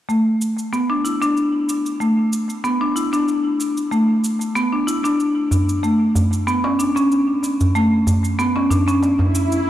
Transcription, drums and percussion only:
0.10 cabasa
0.41 cabasa
0.59 cabasa
0.73 cabasa
1.05 cabasa
1.22 cabasa
1.37 cabasa
1.69 cabasa
1.86 cabasa
2.01 cabasa
2.33 cabasa
2.50 cabasa
2.65 cabasa
2.96 cabasa
3.13 cabasa
3.28 cabasa
3.60 cabasa
3.77 cabasa
3.92 cabasa
4.24 cabasa
4.41 cabasa
4.56 cabasa
4.88 cabasa
5.05 cabasa
5.20 cabasa
5.51 darbuka ka, darbuka dum, cabasa
5.69 cabasa
5.84 cabasa
6.15 darbuka dum, cabasa
6.33 cabasa
6.48 cabasa
6.64 darbuka tek
6.80 darbuka ka, cabasa
6.96 darbuka ka, cabasa
7.12 cabasa
7.43 darbuka ka, cabasa
7.61 darbuka dum, cabasa
7.75 cabasa
8.07 darbuka ka, darbuka dum, cabasa
8.24 cabasa
8.39 cabasa
8.56 darbuka tek
8.71 darbuka dum, cabasa
8.88 cabasa
9.03 darbuka tek, cabasa
9.19 darbuka tek, darbuka dum
9.35 cabasa
9.52 cabasa

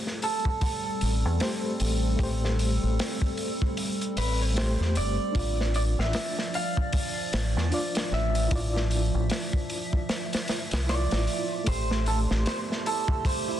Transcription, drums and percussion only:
0.07 snare
0.22 open hi-hat
0.45 kick
0.61 kick, open hi-hat
1.01 open hi-hat
1.40 snare, open hi-hat
1.80 open hi-hat
2.19 kick, open hi-hat
2.45 snare
2.59 open hi-hat
2.99 snare, open hi-hat
3.22 kick
3.37 open hi-hat
3.62 kick
3.77 open hi-hat
4.01 closed hi-hat
4.17 open hi-hat
4.57 snare, open hi-hat
4.82 snare
4.95 open hi-hat
5.35 kick, open hi-hat
5.61 snare
5.74 open hi-hat
6.00 snare
6.13 snare, open hi-hat
6.39 snare
6.54 open hi-hat
6.77 kick
6.93 kick, open hi-hat
7.33 snare, open hi-hat
7.58 snare
7.72 open hi-hat
7.95 snare, open hi-hat
8.13 snare
8.35 open hi-hat
8.51 kick, open hi-hat
8.76 snare
8.91 open hi-hat
9.30 snare, open hi-hat
9.53 kick
9.70 open hi-hat
9.93 kick
10.09 snare, open hi-hat
10.33 snare, open hi-hat
10.48 snare, open hi-hat
10.71 snare, open hi-hat
10.89 snare, open hi-hat
11.11 snare, open hi-hat
11.27 open hi-hat
11.66 kick, open hi-hat
11.91 snare
12.06 open hi-hat
12.31 snare
12.46 snare, open hi-hat
12.72 snare
12.86 open hi-hat
13.08 kick
13.25 kick, open hi-hat

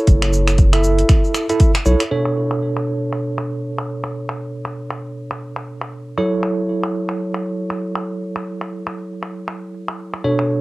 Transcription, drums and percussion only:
0.07 kick, closed hi-hat, shaker
0.22 finger snap, shaker
0.33 shaker
0.47 finger snap, closed hi-hat, shaker
0.58 kick, closed hi-hat, shaker
0.73 finger snap, closed hi-hat, shaker
0.84 shaker
0.98 closed hi-hat, shaker
1.09 finger snap, kick, closed hi-hat, shaker
1.24 shaker
1.34 finger snap, shaker
1.49 closed hi-hat, shaker
1.60 kick, closed hi-hat, shaker
1.75 finger snap, closed hi-hat, shaker
1.86 shaker
2.00 finger snap, closed hi-hat, shaker
2.11 crash
2.25 finger snap, shaker
2.36 shaker
2.51 finger snap, shaker
2.62 shaker
2.77 finger snap, shaker
2.87 shaker
3.02 shaker
3.13 finger snap, shaker
3.28 shaker
3.38 finger snap, shaker
3.53 shaker
3.64 shaker
3.79 finger snap, shaker
3.89 shaker
4.04 finger snap, shaker
4.15 shaker
4.29 finger snap, shaker
4.40 shaker
4.55 shaker
4.65 finger snap, shaker
4.80 shaker
4.91 finger snap, shaker
5.06 shaker
5.16 shaker
5.31 finger snap, shaker
5.42 shaker
5.56 finger snap, shaker
5.67 shaker
5.81 finger snap, shaker
5.92 shaker
6.07 shaker
6.18 finger snap
6.33 shaker
6.43 finger snap, shaker
6.58 shaker
6.69 shaker
6.83 finger snap, shaker
6.94 shaker
7.09 finger snap, shaker
7.20 shaker
7.34 finger snap, shaker
7.45 shaker
7.60 shaker
7.70 finger snap, shaker
7.85 shaker
7.95 finger snap, shaker
8.11 shaker
8.21 shaker
8.36 finger snap, shaker
8.47 shaker
8.61 finger snap, shaker
8.72 shaker
8.87 finger snap, shaker
8.98 shaker
9.12 shaker
9.23 finger snap, shaker
9.38 shaker
9.48 finger snap, shaker
9.63 shaker
9.74 shaker
9.88 finger snap, shaker
9.99 shaker
10.14 finger snap, shaker
10.39 finger snap, shaker
10.50 shaker

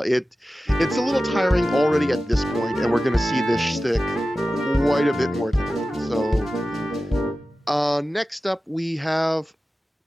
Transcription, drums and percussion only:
0.69 kick
0.80 snare
0.88 snare
1.08 snare
1.51 kick
1.62 snare
1.72 snare
1.92 snare
2.13 snare
2.33 kick
2.44 snare
2.54 snare
2.74 snare
2.96 snare
3.14 kick
3.56 snare
3.68 snare
3.77 snare
3.88 snare
3.95 kick
4.07 snare
4.16 snare
4.36 snare
4.55 snare
4.75 kick
4.85 snare
4.93 snare
5.12 snare
5.33 snare
5.53 kick
5.65 snare
5.74 snare
5.93 snare
6.13 snare
6.33 kick
6.45 snare
6.54 snare
6.73 snare
6.93 snare
7.12 kick

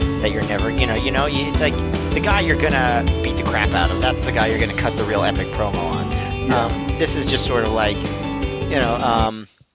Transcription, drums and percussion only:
0.02 kick, hi-hat pedal, open hi-hat
0.22 hi-hat pedal, open hi-hat
0.41 snare, hi-hat pedal, open hi-hat
0.59 kick, hi-hat pedal, open hi-hat
0.78 kick, snare, hi-hat pedal, open hi-hat
0.97 kick, hi-hat pedal, open hi-hat
1.16 snare, hi-hat pedal, open hi-hat
1.35 hi-hat pedal, open hi-hat
1.54 kick, hi-hat pedal, open hi-hat
1.74 hi-hat pedal, open hi-hat
1.93 snare, hi-hat pedal, open hi-hat
2.12 kick, hi-hat pedal, open hi-hat
2.31 kick, snare, hi-hat pedal, open hi-hat
2.50 kick, hi-hat pedal, open hi-hat
2.69 snare, hi-hat pedal, open hi-hat
2.89 hi-hat pedal, open hi-hat
3.08 kick, hi-hat pedal, open hi-hat
3.27 hi-hat pedal, open hi-hat
3.45 snare, hi-hat pedal, open hi-hat
3.64 kick, hi-hat pedal, open hi-hat
3.83 kick, snare, hi-hat pedal, open hi-hat
4.02 kick, hi-hat pedal, open hi-hat
4.22 snare
4.41 snare
4.50 snare
4.59 kick, crash
4.79 closed hi-hat
4.97 snare, closed hi-hat
5.17 closed hi-hat
5.36 kick, snare, closed hi-hat
5.55 kick, closed hi-hat
5.73 snare, closed hi-hat
5.93 closed hi-hat
6.12 kick, closed hi-hat
6.32 closed hi-hat
6.50 snare, closed hi-hat
6.69 kick, closed hi-hat
6.89 kick, closed hi-hat
7.08 kick, closed hi-hat
7.26 snare, closed hi-hat
7.47 kick, closed hi-hat
7.65 kick, closed hi-hat
7.85 closed hi-hat
8.04 snare, closed hi-hat
8.23 closed hi-hat
8.43 kick, snare, closed hi-hat
8.62 kick, closed hi-hat
8.81 snare, closed hi-hat
8.99 closed hi-hat
9.19 kick, closed hi-hat

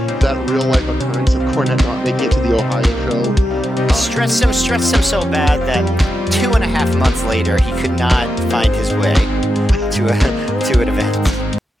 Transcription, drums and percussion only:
0.08 closed hi-hat
0.21 kick, closed hi-hat
0.48 closed hi-hat
0.61 closed hi-hat
0.74 kick, snare, clap, closed hi-hat
1.01 closed hi-hat
1.14 closed hi-hat
1.27 kick, closed hi-hat
1.53 closed hi-hat
1.66 closed hi-hat
1.80 kick, snare, clap, closed hi-hat
2.06 closed hi-hat
2.19 closed hi-hat
2.31 kick, closed hi-hat
2.59 closed hi-hat
2.72 closed hi-hat
2.84 kick, snare, clap, closed hi-hat
3.11 closed hi-hat
3.24 closed hi-hat
3.37 kick, closed hi-hat
3.64 closed hi-hat
3.77 closed hi-hat
3.90 kick, snare, clap, closed hi-hat
4.16 closed hi-hat
4.29 closed hi-hat
4.43 kick, closed hi-hat
4.69 closed hi-hat
4.82 closed hi-hat
4.95 kick, snare, clap, closed hi-hat
5.21 closed hi-hat
5.35 closed hi-hat
5.47 kick, closed hi-hat
5.74 closed hi-hat
5.87 closed hi-hat
6.00 kick, snare, clap, closed hi-hat
6.27 closed hi-hat
6.40 closed hi-hat
6.53 kick, closed hi-hat
6.79 closed hi-hat
6.93 closed hi-hat
7.05 kick, snare, clap, closed hi-hat
7.32 closed hi-hat
7.45 closed hi-hat
7.58 kick, closed hi-hat
7.85 closed hi-hat
7.98 closed hi-hat
8.11 kick, snare, clap, closed hi-hat
8.37 closed hi-hat
8.51 closed hi-hat
8.64 kick, closed hi-hat
8.90 closed hi-hat
9.03 closed hi-hat
9.16 kick, snare, clap, closed hi-hat
9.43 closed hi-hat
9.56 closed hi-hat
9.69 kick, closed hi-hat
9.95 closed hi-hat
10.08 closed hi-hat
10.21 kick, snare, clap, closed hi-hat
10.48 closed hi-hat
10.61 closed hi-hat
10.74 kick, closed hi-hat
11.00 closed hi-hat
11.13 closed hi-hat
11.26 kick, snare, clap, closed hi-hat
11.53 closed hi-hat

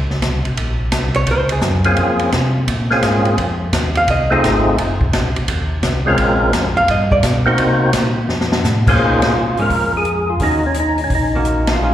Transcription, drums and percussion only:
0.11 snare
0.22 kick, snare, hi-hat pedal, ride
0.45 ride
0.57 kick, ride
0.92 kick, snare, hi-hat pedal, ride
1.14 ride
1.27 kick, ride
1.49 ride
1.61 kick, snare, hi-hat pedal
1.84 ride
1.97 kick, ride
2.19 ride
2.32 kick, snare, hi-hat pedal, ride
2.68 kick, ride
2.91 snare
3.03 kick, snare, hi-hat pedal, ride
3.25 ride
3.38 kick, ride
3.73 kick, snare, hi-hat pedal, ride
3.95 ride
4.08 kick, ride
4.43 kick, snare, hi-hat pedal, ride
4.78 kick, ride
5.01 kick
5.13 kick, snare, hi-hat pedal, ride
5.36 ride
5.48 kick, ride
5.83 kick, snare, hi-hat pedal, ride
6.18 kick, ride
6.53 kick, snare, hi-hat pedal, ride
6.88 kick, ride
7.11 kick
7.23 kick, snare, hi-hat pedal, ride
7.58 kick, ride
7.93 kick, snare, hi-hat pedal, ride
8.29 snare
8.41 snare
8.52 snare
8.64 snare, hi-hat pedal
8.87 kick, crash
9.00 kick
9.22 snare, ride
9.57 open hi-hat
9.70 kick, open hi-hat
10.05 closed hi-hat
10.40 kick, open hi-hat
10.74 closed hi-hat
10.98 open hi-hat
11.10 kick, open hi-hat
11.45 closed hi-hat
11.67 snare, ride

